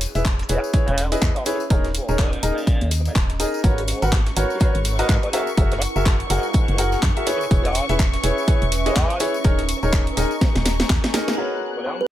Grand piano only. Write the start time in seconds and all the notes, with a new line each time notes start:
0.15 E4 G#4 B4 E5
0.49 E4 G#4 B4 C#5
0.73 E4 G#4 B4 C#5
1.12 E4 G#4 B4 D#5
1.46 E4 G#4 B4 C#5
1.70 D#4 G#4 A#4 C#5
2.09 D#4 G#4 A#4 C#5
2.43 D#4 G#4 A#4 D#5
3.40 D#4 G#4 A#4 D#5
3.64 F#4 A#4 B4 C#5
4.02 F#4 A#4 B4 F#5
4.36 F#4 A#4 B4 C#5
4.61 F#4 A#4 B4 C#5
4.99 F#4 A#4 B4 D#5
5.33 F#4 G#4 A#4 E5
5.57 F#4 G#4 A#4 E5
5.96 F#4 G#4 A#4 E5
6.30 F#4 G#4 A#4 F#5
6.78 F#4 G#4 A#4 F#5
7.17 F#4 G#4 A#4 E5
7.27 E4 G#4 B4 C#5
7.51 E4 G#4 B4 C#5
7.89 E4 G#4 B4 E5
8.23 E4 G#4 B4 C#5
8.48 E4 G#4 B4 C#5
8.86 E4 G#4 B4 D#5
9.20 E4 G#4 B4 C#5
9.44 D#4 G#4 A#4 C#5
9.83 D#4 G#4 A#4 C#5
10.17 D#4 G#4 A#4 D#5
11.14 D#4 G#4 A#4 D#5
11.38 F#4 G#4 A#4 B4 C#5